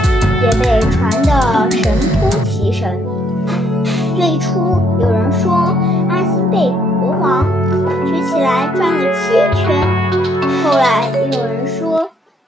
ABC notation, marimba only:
X:1
M:4/4
L:1/16
Q:"Swing 16ths" 1/4=100
K:F#m
V:1 name="Marimba"
F z2 F2 C2 e z2 F z c z e z | z16 | z16 | F z2 F2 C2 e z2 F z c z e z |
F z2 F2 C2 e z2 c A z4 |]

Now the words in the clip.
也被传得神乎其神。最初有人说阿星被国王举起来转了七圈，后来又有人说